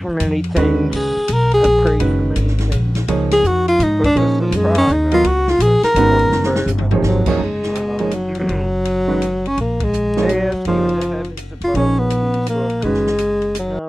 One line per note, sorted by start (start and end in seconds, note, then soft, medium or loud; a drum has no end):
0.08 muted upright bass stroke soft
0.20 0.55 F2 loud
0.20 hi-hat pedal medium
0.20 ride medium
0.44 ride medium
0.56 0.91 D#2 medium
0.56 1.11 D#3 medium
0.56 1.11 G#3 medium
0.56 1.12 C#4 medium
0.56 1.12 F#4 medium
0.56 1.12 B4 medium
0.56 ride medium
0.93 1.14 C#2 medium
0.93 1.34 G#4 medium
0.93 ride medium
1.16 muted upright bass stroke soft
1.28 1.64 B1 medium
1.28 hi-hat pedal medium
1.28 ride medium
1.33 1.53 A#4 loud
1.51 1.98 G#4 loud
1.51 ride soft
1.64 1.99 A#1 medium
1.64 hi-hat pedal medium
1.64 ride medium
1.87 ride soft
1.99 2.35 F#1 medium
1.99 3.00 D#3 medium
1.99 3.00 G#3 medium
1.99 3.01 C#4 medium
1.99 3.00 F#4 medium
1.99 3.00 B4 medium
1.99 ride medium
2.36 2.71 G#1 loud
2.36 hi-hat pedal medium
2.36 ride medium
2.47 snare soft
2.58 snare soft
2.58 ride soft
2.72 3.07 A#1 medium
2.72 hi-hat pedal medium
2.72 ride medium
2.95 snare soft
2.95 ride soft
3.08 3.43 C#2 medium
3.08 4.09 F3 medium
3.08 4.09 A#3 medium
3.08 4.09 D#4 medium
3.08 4.09 G#4 medium
3.08 4.09 C#5 medium
3.08 ride medium
3.31 3.48 G#4 loud
3.31 snare medium
3.31 ride medium
3.43 3.79 F2 medium
3.43 3.68 F#4 loud
3.43 hi-hat pedal medium
3.68 3.85 F4 loud
3.68 ride soft
3.79 4.14 G#2 loud
3.79 hi-hat pedal medium
3.79 ride medium
3.83 4.04 D#4 medium
4.04 4.20 D4 loud
4.04 kick medium
4.04 ride medium
4.15 4.50 A#2 medium
4.15 4.71 F3 medium
4.15 4.70 A#3 medium
4.15 4.40 C#4 medium
4.15 4.71 D#4 medium
4.15 4.71 G#4 medium
4.15 4.71 C#5 medium
4.15 ride medium
4.41 4.57 F3 medium
4.51 4.86 F#2 medium
4.51 hi-hat pedal medium
4.51 ride medium
4.56 4.77 G#3 medium
4.75 4.94 C#4 loud
4.75 ride medium
4.87 5.23 D#2 loud
4.87 hi-hat pedal medium
4.92 5.13 D#4 medium
5.11 5.23 F#3 medium
5.11 5.23 B3 medium
5.11 5.23 F4 medium
5.11 5.28 F4 loud
5.11 5.23 A#4 medium
5.11 5.23 D#5 medium
5.11 ride medium
5.24 5.58 C#2 medium
5.24 5.51 F#4 loud
5.24 ride medium
5.47 5.63 F4 loud
5.47 snare medium
5.59 5.81 A#1 medium
5.59 5.83 G#4 loud
5.59 hi-hat pedal medium
5.59 ride medium
5.82 6.64 A#4 loud
5.82 muted upright bass stroke soft
5.82 snare medium
5.82 ride medium
5.94 6.29 G#1 loud
5.94 6.51 D#3 medium
5.94 6.51 G#3 medium
5.94 6.51 B3 medium
5.94 6.51 C#4 medium
5.94 6.51 F#4 medium
5.94 hi-hat pedal medium
5.94 ride medium
6.19 ride soft
6.30 6.66 F#1 medium
6.30 snare medium
6.43 snare medium
6.55 snare medium
6.66 7.02 G1 medium
6.66 floor tom medium
6.66 hi-hat pedal medium
6.78 floor tom medium
6.91 7.25 F3 medium
6.91 7.25 A#3 medium
6.91 7.25 D#4 medium
6.91 7.25 G#4 medium
6.91 7.25 C#5 medium
6.91 floor tom loud
7.02 7.25 G#1 medium
7.02 snare medium
7.08 7.40 F#3 medium
7.26 7.39 F#2 medium
7.26 7.39 F3 medium
7.26 7.39 A#3 medium
7.26 7.39 D#4 medium
7.26 7.39 G#4 medium
7.26 7.39 C#5 medium
7.26 muted upright bass stroke soft
7.26 kick medium
7.26 crash medium
7.39 8.44 F#1 medium
7.44 8.15 G#3 medium
7.63 snare soft
7.75 hi-hat pedal medium
7.75 ride medium
7.99 8.11 F3 medium
7.99 8.11 A#3 medium
7.99 8.12 D#4 soft
7.99 8.11 G#4 soft
7.99 8.12 C#5 medium
7.99 ride soft
8.11 8.36 F#3 medium
8.11 hi-hat pedal medium
8.11 ride medium
8.35 ride soft
8.39 9.49 F#3 medium
8.49 9.53 F#1 medium
8.49 ride soft
8.85 ride medium
9.08 9.19 D#3 medium
9.08 9.19 G#3 medium
9.08 9.19 C#4 medium
9.08 9.20 F#4 medium
9.08 9.20 B4 medium
9.22 hi-hat pedal soft
9.22 ride medium
9.45 9.59 C#4 medium
9.45 ride soft
9.57 10.49 A#1 medium
9.57 9.86 A#3 medium
9.57 ride medium
9.80 kick medium
9.80 ride medium
9.84 10.34 G#3 medium
9.93 hi-hat pedal medium
10.17 10.28 F3 medium
10.17 10.29 A#3 medium
10.17 10.28 D#4 medium
10.17 10.29 G#4 medium
10.17 10.29 C#5 medium
10.17 snare soft
10.29 10.67 F#3 medium
10.29 hi-hat pedal medium
10.29 ride medium
10.52 muted upright bass stroke soft
10.52 ride soft
10.65 11.58 F#1 medium
10.65 10.88 F3 medium
10.65 11.29 F3 medium
10.65 10.88 A#3 soft
10.65 10.88 D#4 medium
10.65 10.88 G#4 soft
10.65 10.88 C#5 medium
10.65 ride medium
10.89 ride soft
11.01 hi-hat pedal soft
11.01 ride medium
11.24 ride soft
11.37 hi-hat pedal medium
11.37 ride medium
11.61 11.73 F1 medium
11.61 11.78 F4 medium
11.61 ride soft
11.74 12.79 A#1 medium
11.74 12.76 F3 medium
11.74 12.00 C#4 medium
11.74 12.76 D#4 soft
11.74 12.76 G#4 soft
11.74 12.76 A#4 soft
11.74 12.77 C#5 medium
11.74 ride medium
11.99 12.48 B3 medium
12.10 hi-hat pedal soft
12.10 ride medium
12.34 ride soft
12.46 12.85 A#3 medium
12.46 hi-hat pedal medium
12.46 ride medium
12.70 ride soft
12.82 13.79 F#1 medium
12.82 13.05 D#3 soft
12.82 13.56 G#3 medium
12.82 13.05 G#3 soft
12.82 13.05 C#4 medium
12.82 13.05 F#4 soft
12.82 13.05 B4 medium
12.82 ride medium
12.94 snare soft
13.07 snare soft
13.18 hi-hat pedal soft
13.18 ride medium
13.42 ride soft
13.55 hi-hat pedal medium
13.55 ride medium
13.59 13.79 F#3 medium